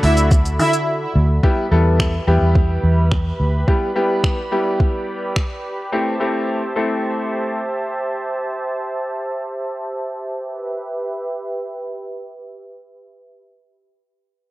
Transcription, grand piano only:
0.00 0.28 D3 medium
0.00 0.28 F#3 medium
0.00 0.29 A3 medium
0.00 0.29 D4 medium
0.00 0.29 F#4 medium
1.43 1.64 G3 medium
1.43 1.64 B3 medium
1.43 1.64 E4 medium
1.43 1.64 G4 medium
1.71 2.12 G3 medium
1.71 2.12 B3 medium
1.71 2.12 E4 medium
1.71 2.12 A4 medium
2.27 3.09 G3 medium
2.27 3.09 B3 medium
2.27 3.09 E4 medium
2.27 3.09 G4 loud
3.68 3.88 G3 medium
3.68 3.88 B3 medium
3.68 3.88 E4 medium
3.68 3.88 G4 medium
3.96 4.36 G3 medium
3.96 4.36 B3 medium
3.96 4.36 E4 medium
3.96 4.37 G4 medium
4.52 5.33 G3 medium
4.52 5.33 B3 medium
4.52 5.33 E4 medium
4.52 5.33 G4 medium
5.92 6.12 A3 medium
5.92 6.12 C4 medium
5.92 6.12 E4 medium
5.92 6.13 G4 medium
6.20 6.61 A3 medium
6.20 6.61 C4 medium
6.20 6.61 E4 medium
6.20 6.61 G4 medium
6.76 7.57 A3 medium
6.76 7.57 C4 medium
6.76 7.57 E4 medium
6.76 7.58 A4 medium

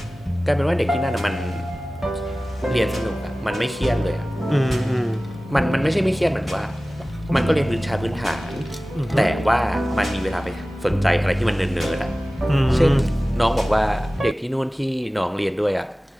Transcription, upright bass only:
0.00 0.24 G#2 medium
0.26 1.69 F2 medium
1.73 2.01 C#2 medium
2.02 3.46 C2 medium
3.51 muted upright bass stroke soft
3.81 4.65 A1 medium
4.70 5.54 A2 medium
5.57 7.01 D2 medium
7.05 7.33 A1 medium
7.34 9.09 G1 medium
9.12 10.86 C2 medium
10.89 12.04 G1 medium
12.08 12.36 C2 soft
12.38 12.65 B1 medium
12.66 14.10 E1 medium
14.15 14.31 A#1 medium

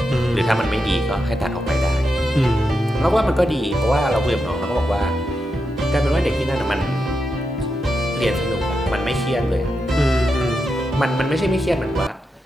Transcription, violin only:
0.00 0.38 C5 medium
0.39 0.66 A4 medium
0.64 1.15 G4 medium
1.68 2.03 D5 loud
2.05 2.45 C5 loud
2.44 2.71 A4 medium
2.70 3.21 G4 medium
3.72 4.13 D5 medium
4.12 4.49 C5 medium
4.50 5.49 B4 medium
5.79 6.18 D5 medium
6.17 6.57 C5 medium
6.56 6.83 A4 medium
6.81 7.33 G4 medium
7.85 8.25 D5 loud
8.23 8.63 C5 medium
8.61 8.88 A4 medium
8.86 9.38 G4 medium
9.89 10.30 E5 loud
10.28 10.70 D5 medium
10.68 10.93 B4 medium
10.93 11.41 A4 medium
11.97 12.07 D5 medium

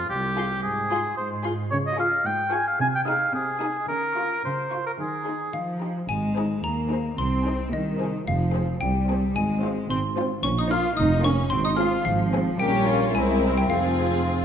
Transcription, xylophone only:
5.53 6.05 F5 soft
6.09 6.60 G#5 medium
6.64 7.14 A#5 medium
7.18 7.69 C6 medium
7.73 8.23 D#5 medium
8.28 8.78 F5 medium
8.81 9.31 G5 medium
9.36 9.86 G#5 medium
9.90 10.15 C6 medium
10.43 10.56 C#6 medium
10.59 10.70 D#6 medium
10.71 10.96 F6 medium
10.97 11.22 D#6 medium
11.24 11.50 C#6 medium
11.50 11.63 C6 medium
11.65 11.78 D#6 medium
11.77 12.03 F6 medium
12.05 12.56 F5 medium
12.60 13.11 G5 medium
13.15 13.53 G#5 medium
13.58 13.70 G5 medium
13.70 14.22 F5 medium

